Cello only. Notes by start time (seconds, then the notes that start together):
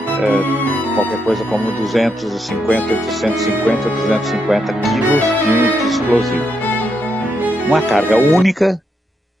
0.06 E4
0.26 C#4
0.66 B3
0.86 A#3
1.27 B3
2.48 B3
2.68 G#4
2.88 F#4
3.08 E4
3.27 D#4
3.66 C#4
4.82 A3
5.01 F#4
5.21 E4
5.40 D#4
5.80 C#4
6.01 B3
6.61 A3
6.82 G#3
7.01 A3
7.21 B3
7.41 G#4
7.60 F#4
7.79 E4
7.99 D#4
8.37 C#4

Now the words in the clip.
uh, qualquer coisa como 250, entre 150 e 250 quilos de, de explosivo. Uma carga única,